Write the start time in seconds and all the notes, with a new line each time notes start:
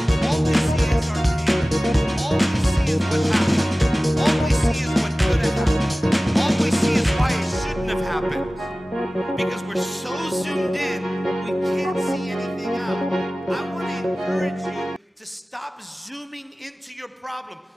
0.08 D#2 D#3 D#4 F4 F#4 C#5, kick, closed hi-hat, tambourine
0.22 snare, tambourine
0.32 D#3, closed hi-hat, tambourine, high conga
0.45 D#4 F4 F#4 C#5, closed hi-hat, tambourine, low conga
0.55 snare, clap, closed hi-hat, tambourine
0.67 D#4, tambourine, low conga
0.78 D#3 D#4 F4 F#4 C#5, kick, closed hi-hat, tambourine
0.91 A#3, kick, tambourine, high conga
1.02 closed hi-hat, tambourine
1.15 D#4 F4 F#4 F5, closed hi-hat, tambourine
1.24 kick, closed hi-hat, tambourine
1.38 closed hi-hat, tambourine
1.47 F#3 D#4 F4 F#4 C#5, snare, clap, closed hi-hat, tambourine
1.61 tambourine, high conga, low conga
1.71 C#2 D#3 D#4 F4 F#4 C#5, closed hi-hat, tambourine
1.84 A#3, snare, tambourine
1.94 D#3 D#4 F4 F#4 C#5, kick, closed hi-hat, tambourine
2.07 snare, tambourine
2.18 closed hi-hat, tambourine, high conga
2.31 F#2 D#3 D#4 F4 F#4 C#5, tambourine, low conga
2.40 snare, clap, closed hi-hat, tambourine
2.54 snare, tambourine, low conga
2.64 D#4 F4 F#4 C#5, kick, closed hi-hat, tambourine
2.77 kick, tambourine, high conga
2.87 D#3, closed hi-hat, tambourine
3.00 D#4 F4 F#4 F5, snare, tambourine
3.11 D#3, open hi-hat, tambourine
3.24 D#3, snare, tambourine
3.34 D#4 F4 F#4 C#5, snare, clap, closed hi-hat, tambourine
3.40 snare, closed hi-hat
3.47 snare, closed hi-hat, tambourine, high conga, low conga
3.52 snare, closed hi-hat
3.57 D#4 F4 F#4 C#5, snare, closed hi-hat, tambourine
3.71 snare, tambourine
3.80 D#2 D#3 D#4 F4 F#4 C#5, kick, closed hi-hat, tambourine
3.93 snare, tambourine
4.04 D#3, closed hi-hat, tambourine, high conga
4.16 D#4 F4 F#4 C#5, closed hi-hat, tambourine, low conga
4.27 snare, clap, closed hi-hat, tambourine
4.40 D#4, tambourine, low conga
4.50 D#3 D#4 F4 F#4 C#5, kick, closed hi-hat, tambourine
4.63 A#3, kick, tambourine, high conga
4.74 closed hi-hat, tambourine
4.86 D#4 F4 F#4 F5, closed hi-hat, tambourine
4.96 snare, closed hi-hat, tambourine
5.10 tambourine
5.20 F#3 D#4 F4 F#4 C#5, kick, clap, closed hi-hat, tambourine
5.33 kick, tambourine, high conga, low conga
5.43 C#2 D#3 D#4 F4 F#4 C#5, closed hi-hat, tambourine
5.56 A#3, closed hi-hat, tambourine
5.67 D#3 D#4 F4 F#4 C#5, kick, closed hi-hat, tambourine
5.80 snare, tambourine
5.90 closed hi-hat, tambourine, high conga
6.03 F#2 D#3 D#4 F4 F#4 C#5, tambourine, low conga
6.13 snare, clap, closed hi-hat, tambourine
6.26 snare, tambourine, low conga
6.35 D#4 F4 F#4 C#5, snare, closed hi-hat, tambourine
6.48 snare, closed hi-hat, tambourine, high conga
6.58 D#3, snare, closed hi-hat, tambourine
6.72 D#4 F4 F#4 F5, snare, closed hi-hat, tambourine
6.82 D#3, snare, closed hi-hat, tambourine
6.95 D#3, snare, closed hi-hat, tambourine
7.05 D#2 D#4 F4 F#4 C#5, kick, clap, closed hi-hat, tambourine
7.19 kick, tambourine, high conga, low conga
7.29 F2 D#4 F4 F#4 C#5, closed hi-hat, tambourine
7.42 closed hi-hat, tambourine
7.52 F#3 C#4 F4 F#4 G#4 A#4 F5, impact
7.76 F#3
7.89 F4 F#4 G#4 A#4
8.12 F#4
8.22 F#3 F4 F#4 G#4 A#4
8.35 C#4
8.59 F4 F#4 G#4 D#5
8.92 A#3 F4 F#4 G#4 A#4
9.15 F#3 F4 F#4 G#4 A#4
9.28 C#4
9.38 F#3 F4 F#4 G#4 A#4
9.75 F#3 F4 F#4 G#4 A#4
10.09 F4 F#4 G#4 A#4
10.32 F#3
10.45 F4 F#4 G#4 D#5
10.55 F#3
10.68 F#3
10.79 F4 F#4 G#4 A#4
11.02 F4 F#4 G#4 A#4
11.25 F#3 F4 F#4 G#4 A#4
11.48 F#3
11.61 F4 F#4 G#4 A#4
11.85 F#4
11.95 F#3 F4 F#4 G#4 A#4
12.08 C#4
12.31 F4 F#4 G#4 D#5
12.64 A#3 F4 F#4 G#4 A#4
12.88 F#3 F4 F#4 G#4 A#4
13.01 C#4
13.11 F#3 F4 F#4 G#4 A#4
13.48 F#3 F4 F#4 G#4 A#4
13.81 F4 F#4 G#4 A#4
14.04 F#3
14.17 F4 F#4 G#4 D#5
14.27 F#3
14.40 F#3
14.64 F4 F#4 G#4 A#4
14.74 F4 F#4 G#4 A#4